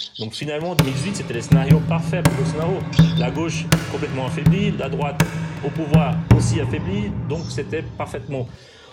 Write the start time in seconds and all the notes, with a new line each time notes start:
0.43 high conga
0.61 high conga
0.79 high conga
0.97 high conga
1.16 high conga
1.34 high conga
1.52 high conga
1.70 high conga
1.89 high conga
2.07 high conga
2.25 high conga
2.62 high conga
2.80 high conga
2.99 high conga
3.17 high conga
3.35 high conga
3.54 high conga
3.72 high conga
3.91 high conga
4.10 high conga
4.28 high conga
4.46 high conga
4.83 high conga
5.02 high conga
5.20 high conga
5.57 high conga
5.76 high conga
5.94 high conga
6.13 high conga
6.31 low conga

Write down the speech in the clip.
Donc finalement, en 2018, c'était le scénario parfait pour Bolsonaro. La gauche complètement affaiblie, la droite au pouvoir aussi affaiblie, donc c'était parfaitement.